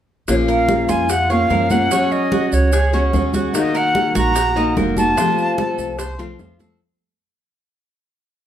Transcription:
0.28 upright bass A#1, steel-string acoustic guitar F3 A#3 C#4 F4, flute C#5, high bongo, high conga, maracas
0.48 cuban tres A#4, flute F5, high conga, maracas
0.69 high bongo, high conga, maracas
0.89 upright bass F2, cuban tres F4, flute G#5, high bongo, high conga, maracas
1.09 flute F#5, muted steel-string acoustic guitar stroke, high bongo, high conga, maracas
1.30 steel-string acoustic guitar A#3 C#4 F4, cuban tres C#5, flute F5, high bongo, high conga, maracas
1.50 upright bass F#2, steel-string acoustic guitar F3 A#3 C#4 F4, cuban tres A#4, high bongo, low bongo, high conga, maracas
1.70 steel-string acoustic guitar A#3 C#4 F4, flute F#5, high bongo, high conga, maracas
1.91 steel-string acoustic guitar F#3 G#3 C#4 F#4, cuban tres C#4, high bongo, high conga, maracas
2.11 flute D#5, high conga, maracas
2.32 cuban tres F#4, high bongo, high conga, maracas
2.52 upright bass C#2, flute C#5, high bongo, high conga, maracas
2.72 cuban tres G#4, muted steel-string acoustic guitar stroke, high bongo, high conga, maracas
2.93 steel-string acoustic guitar G#3 C#4 F#4, cuban tres C#4, high bongo, high conga, maracas
3.13 upright bass D#2, steel-string acoustic guitar F#3 G#3 C#4 F#4, high bongo, low bongo, high conga, maracas
3.33 steel-string acoustic guitar G#3 C#4 F#4, cuban tres F#4, high bongo, high conga, maracas
3.53 steel-string acoustic guitar D#3 A#3 D#4 F#4, flute D#5, high bongo, high conga, maracas
3.75 cuban tres A#4, flute F#5, high conga, maracas
3.95 high bongo, high conga, maracas
4.15 upright bass A#1, cuban tres F#4, flute A#5, high bongo, high conga, maracas
4.36 muted steel-string acoustic guitar stroke, high bongo, high conga, maracas
4.56 steel-string acoustic guitar A#3 D#4 F#4, cuban tres D#5, high bongo, high conga, maracas
4.76 upright bass F1, steel-string acoustic guitar D#3 A#3 D#4 F#4, cuban tres A#4, high bongo, low bongo, high conga, maracas
4.97 steel-string acoustic guitar A#3 D#4 F#4, flute A5, high bongo, high conga, maracas
5.17 steel-string acoustic guitar C3 F3 A3 C4 F4, cuban tres F4, high bongo, high conga, maracas
5.38 high conga, maracas
5.58 cuban tres A4, high bongo, high conga, maracas
5.78 upright bass C2, high bongo, high conga, maracas
5.98 cuban tres C5, muted steel-string acoustic guitar stroke, high bongo, high conga, maracas
6.18 steel-string acoustic guitar F3 A3 C4 F4, cuban tres F4, high bongo, high conga, maracas
6.39 steel-string acoustic guitar F3 A3 C4 F4, high bongo, low bongo, high conga, maracas
6.59 steel-string acoustic guitar F3 A3 C4 F4, cuban tres A4, high bongo, high conga, maracas

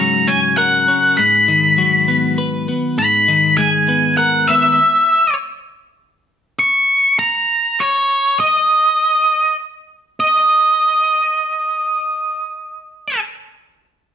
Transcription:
Already playing: clean electric guitar G#2 C#3 F#3, lead electric guitar A#5
0.28 clean electric guitar C#4, lead electric guitar G#5
0.57 clean electric guitar A#4, lead electric guitar F#5
0.88 clean electric guitar C#4
1.17 clean electric guitar G#2, lead electric guitar B5
1.48 clean electric guitar D#3
1.78 clean electric guitar F#3
2.08 clean electric guitar B3
2.38 clean electric guitar B4
2.68 clean electric guitar B3
2.98 clean electric guitar G#2, lead electric guitar B5
3.28 clean electric guitar D#3
3.57 clean electric guitar G#3, lead electric guitar G#5
3.89 clean electric guitar B3
4.17 clean electric guitar A#4, lead electric guitar F#5
4.47 clean electric guitar B3, lead electric guitar E5
6.59 lead electric guitar C#6
7.19 lead electric guitar A#5
7.80 lead electric guitar C#5
8.40 lead electric guitar D#5
10.20 lead electric guitar D#5

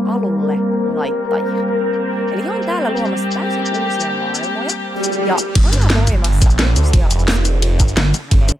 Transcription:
Already playing: string section G3 A#3
0.04 string section C4 A#4
0.21 shaker
0.30 shaker
0.55 shaker
0.90 shaker
0.99 shaker
1.24 shaker
1.59 shaker
1.67 shaker
1.93 shaker
2.28 shaker
2.36 shaker
2.62 shaker
2.79 string section G4
2.97 shaker
3.05 shaker
3.31 shaker
3.66 shaker
3.74 shaker
4.00 shaker
4.35 shaker
4.43 shaker
4.69 shaker
4.86 swell
5.04 shaker
5.12 shaker
5.38 shaker
5.55 detuned saw bass G1, kick, closed hi-hat, crash, ride
5.73 snare, closed hi-hat, ride, shaker
5.81 ride, shaker
5.90 snare, closed hi-hat, ride
5.99 snare
6.07 detuned saw bass G1, kick, closed hi-hat, ride, shaker
6.24 closed hi-hat, ride
6.42 detuned saw bass A#1, kick, snare, closed hi-hat, ride, shaker
6.50 shaker
6.59 snare, closed hi-hat, ride
6.76 detuned saw bass D2, closed hi-hat, ride, shaker
6.93 detuned saw bass F1, kick, closed hi-hat, ride
7.11 closed hi-hat, ride, shaker
7.19 shaker
7.28 snare, closed hi-hat, ride
7.37 ride
7.45 closed hi-hat, ride, shaker
7.62 closed hi-hat, ride
7.80 detuned saw bass G1, kick, closed hi-hat, ride, shaker
7.88 shaker
7.97 wobble bass G1, snare, closed hi-hat, ride
8.14 closed hi-hat, ride, shaker
8.31 detuned saw bass G1, kick, closed hi-hat, ride
8.49 snare, closed hi-hat, ride, shaker

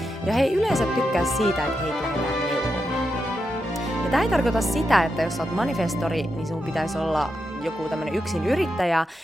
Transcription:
Already playing: cello section E3, french horn section G3 E4, trumpet section B3, viola section E4, flute section E5, violin section G5
0.08 double bass section E2, violin section E5
0.20 tuba E1, double bass section E2, violin section E5
0.32 double bass section E2, violin section E5
0.56 double bass section E2, violin section E5
0.68 double bass section C2, tuba C2, timpani C3, french horn section G3 E4, cello section C4, trumpet section G4, viola section C5, violin section E5, flute section C6
0.80 double bass section C2, violin section E5
1.17 double bass section C2, tuba C2, cello section C4, trumpet section G4, viola section C5, violin section E5, flute section C6
1.29 double bass section C2, violin section E5
1.41 double bass section C2, tuba C2, cello section F4, violin section C5, trumpet section D5, viola section F5, flute section F6
1.53 double bass section C2, violin section E5
1.66 double bass section C2, tuba C2, cello section E4, trumpet section C5, viola section E5, violin section E5, flute section E6
1.78 double bass section C2, violin section E5
1.90 cello section D4, trumpet section B4, viola section D5, flute section D6
2.01 double bass section C2, cello section E4, trumpet section C5, violin section E5, viola section E5, flute section E6
2.14 double bass section B1, tuba B1, french horn section G3 D4, cello section D4, trumpet section B4, violin section D5 G5, viola section D5, flute section D6
2.27 double bass section B1, violin section D5
2.63 double bass section B1, tuba B1, violin section D5
2.75 double bass section B1, violin section D5
2.87 double bass section B1, tuba B1, cello section C4, trumpet section A4, violin section B4, viola section C5, flute section C6
3.00 double bass section B1, violin section D5
3.11 double bass section B1, tuba B1, cello section B3, trumpet section G4, viola section B4, violin section D5, flute section B5
3.25 double bass section B1, violin section D5
3.35 cello section A3, trumpet section F4, viola section A4, flute section A5
3.49 double bass section B1, violin section D5
3.60 double bass section A#1, tuba A#1, french horn section F3 D4, cello section A#3, trumpet section F4, viola section A#4, violin section D5 F5 A#5, flute section A#5
3.84 cello section C4, trumpet section A4, viola section C5, flute section C6
4.08 cello section A#3, trumpet section F4, viola section A#4, violin section D5 F5 A#5, flute section A#5
4.35 cello section F3, trumpet section D4, viola section F4, flute section F5
4.59 cello section G3, trumpet section E4, viola section G4, flute section G5
4.84 cello section F3, trumpet section D4, viola section F4, flute section F5
5.09 tuba A1, double bass section A1, cello section F3, french horn section F3 C4, trumpet section C4, viola section F4, flute section F5, violin section F5 C6
5.62 french horn section C4
5.88 french horn section D4
6.12 french horn section C4
6.37 french horn section G3, cor anglais A4
6.61 double bass section C2, timpani C3, cello section G3, viola section C4, cor anglais G4, violin section G4 E6
6.74 viola section E4, violin section C5 C6
6.86 viola section C4, violin section G4 E6
6.99 viola section E4, violin section C5 C6
7.10 cello section A3, viola section C4, violin section G4 E6, cor anglais C5
7.23 viola section E4, violin section C5 C6
7.34 viola section C4, violin section G4 E6
7.47 viola section E4, violin section C5 C6
7.59 viola section C4, violin section G4 E6, cor anglais A4
7.72 viola section E4, violin section C5 C6
7.83 viola section C4, violin section G4 E6
7.97 viola section E4, violin section C5 C6
8.09 double bass section F2, viola section G#3, cello section G#3, violin section F4 G#5, cor anglais G#4
8.21 viola section C4, violin section G#4 C6
8.33 viola section G#3, violin section F4 G#5, cor anglais G4
8.45 viola section C4, violin section G#4 C6
8.57 viola section G#3, cello section C4, violin section F4 G#5, cor anglais G#4
8.69 viola section C4, violin section G#4 C6

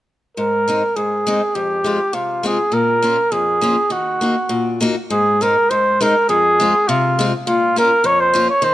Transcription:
0.37 steel-string acoustic guitar G#2, flugelhorn A#4
0.68 steel-string acoustic guitar G#3 C4 D#4
0.96 steel-string acoustic guitar G#2, flugelhorn G#4
1.27 steel-string acoustic guitar G#3 C4 D#4
1.55 steel-string acoustic guitar F2, flugelhorn G4
1.84 steel-string acoustic guitar G#3 C4 F4
2.13 steel-string acoustic guitar C3, flugelhorn F4
2.43 steel-string acoustic guitar G#3 C4 F4, flugelhorn G#4
2.72 steel-string acoustic guitar A#2, flugelhorn A#4
3.02 steel-string acoustic guitar A#3 C#4 F4
3.32 steel-string acoustic guitar F2, flugelhorn G#4
3.61 steel-string acoustic guitar A#3 C#4 F4
3.90 steel-string acoustic guitar D#3, flugelhorn F#4
4.21 steel-string acoustic guitar A#3 D#4 F#4
4.49 steel-string acoustic guitar A#2
4.81 steel-string acoustic guitar A#3 D#4 F#4
5.10 steel-string acoustic guitar G#2, flugelhorn G#4
5.41 steel-string acoustic guitar G#3 C4 D#4, flugelhorn A#4
5.70 steel-string acoustic guitar G#2, flugelhorn C5
6.01 steel-string acoustic guitar G#3 C4 D#4, flugelhorn A#4
6.29 steel-string acoustic guitar F2, flugelhorn G#4
6.60 steel-string acoustic guitar G#3 C4 F4
6.88 steel-string acoustic guitar C3, flugelhorn F4
7.19 steel-string acoustic guitar G#3 C4 F4
7.46 steel-string acoustic guitar A#2, flugelhorn F4
7.76 steel-string acoustic guitar A#3 C#4 F4, flugelhorn A#4
8.04 steel-string acoustic guitar F2, flugelhorn C#5
8.20 flugelhorn C5
8.34 steel-string acoustic guitar A#3 C#4 F4
8.49 flugelhorn C#5
8.62 steel-string acoustic guitar D#3, flugelhorn C5

